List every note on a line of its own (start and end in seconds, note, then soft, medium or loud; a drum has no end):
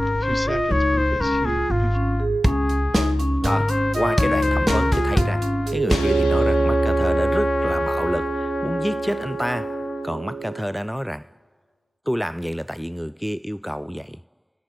0.00 0.59 G#1 medium
0.00 0.25 A#4 medium
0.22 0.37 C#4 medium
0.22 0.50 C5 medium
0.46 0.61 F4 medium
0.46 0.73 D#5 medium
0.70 1.12 C#2 medium
0.70 1.01 D#4 medium
0.70 0.99 C#5 medium
0.98 1.22 C5 medium
1.20 1.62 C#2 medium
1.20 1.36 C#4 medium
1.20 1.47 A#4 medium
1.45 1.75 F4 medium
1.45 1.73 G#4 medium
1.70 2.32 G#1 medium
1.70 2.26 F4 medium
1.94 2.10 C#4 medium
2.20 2.35 G#4 medium
2.44 2.86 C#2 medium
2.44 2.75 C#4 medium
2.44 3.13 G#4 medium
2.44 kick medium
2.44 closed hi-hat medium
2.69 closed hi-hat soft
2.94 3.36 C#2 medium
2.94 3.09 D#4 medium
2.94 snare medium
2.94 closed hi-hat medium
3.19 3.49 C#4 medium
3.19 closed hi-hat soft
3.44 4.06 G#1 medium
3.44 3.72 A#4 medium
3.44 snare soft
3.44 closed hi-hat medium
3.68 3.83 C#4 medium
3.68 3.94 C5 medium
3.68 closed hi-hat soft
3.94 4.09 F4 medium
3.94 4.20 D#5 medium
3.94 closed hi-hat medium
4.18 4.59 C#2 medium
4.18 4.48 D#4 medium
4.18 4.44 C#5 medium
4.18 kick medium
4.18 closed hi-hat medium
4.42 4.69 C5 medium
4.42 closed hi-hat soft
4.67 5.09 C#2 medium
4.67 4.83 C#4 medium
4.67 4.94 A#4 medium
4.67 snare medium
4.67 closed hi-hat medium
4.92 5.23 F4 medium
4.92 5.18 G#4 medium
4.92 kick medium
4.92 snare soft
4.92 closed hi-hat medium
5.16 5.79 G#1 medium
5.16 5.72 F4 medium
5.16 kick medium
5.16 closed hi-hat medium
5.42 5.57 C#4 medium
5.42 closed hi-hat soft
5.66 5.81 G#4 medium
5.66 closed hi-hat medium
5.91 10.46 C#2 medium
5.91 10.13 C#4 medium
5.91 10.47 C#4 medium
5.91 kick medium
5.91 snare medium
5.91 crash medium
5.95 10.51 F4 medium
5.99 10.55 G#4 medium
5.99 10.59 C#5 medium